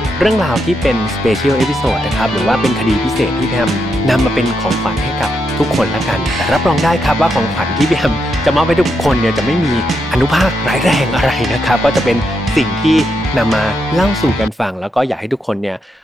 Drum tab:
CC |----------------|----------------|----------------|x---------------|
RD |----------------|----------------|----------------|----b---b---b---|
HH |x-x-x-x-x-x-x-x-|x-x-x-x-x-x-x-x-|x-x-x-x-x-x-x---|----------------|
SD |----o------oo---|----o-------o---|--o-o------oo-o-|--o-o-------o---|
T2 |----------------|----------------|----------------|----------------|
FT |----------------|----------------|---------------o|----------------|
BD |o-----o-------o-|o-----o-------o-|o-----o---------|o-----o-------o-|

CC |----------------|----------------|----------------|
RD |b---b---b---b---|b---b---b---b---|b---b---b-------|
HH |----------------|----------------|----------------|
SD |----o-------o---|--o-o-------o---|----o-----------|
T2 |----------------|----------------|--------------o-|
FT |----------------|----------------|---------------o|
BD |o-----o-------o-|o-----o-------o-|o-----o-----o---|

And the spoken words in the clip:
เรื่องราวที่เป็น special episode นะครับหรือว่าเป็นคดีพิเศษที่พี่แฮม นำมาเป็นของขวัญให้กับทุกคนละกัน แต่รับรองได้ครับว่าของขวัญที่พี่แฮมจะมอบให้ทุกคนเนี่ยจะไม่มีอนุภาคร้ายแรงอะไรนะครับ ก็จะเป็นสิ่งที่นำมาเล่าสู่กันฟัง แล้วก็อยากให้ทุกคนเนี่ย